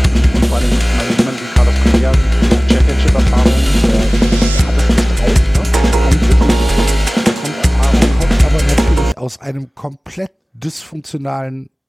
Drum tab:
RD |x---x-------x---x---x---x---x---|x---x---x-x-x---x---x-x-x---x---|x---x-------x---xxxxx---x-x-x-x-|x---x---x-x-x---x-x-x---x---x---|
HH |--------o-----------------------|--------------------------------|--------o-----------------------|----------------------x---------|
SH |--------------------------------|--------------------------------|--------------------------------|x---x---x---x---x---x---x---x---|
SD |--o---o-o-o---o-------o-o-o-----|------o-o---------o-o---o-------|--o---o-o-o---o-oooo--o-o-o-o---|----o-o-o-----o---------o-o-----|
BD |o---o---------------------------|o-----------o-------------o-----|o---o---------------------------|o---------------o---o-----------|

RD |x---x-------x---x---x---x---x---|x---x---x-x-x---x-x-x---x---x---|
HH |--------o-----------------x-----|----------------------x---------|
SH |x---x---x---x---x---x---x---x---|x---x---x---x---x---x---x---x---|
SD |--o---o-o-o-o-o-----o-o-o-o-----|----o-o-o-----o---------o-o-----|
BD |o---o---------------------------|o---------------o---------o-----|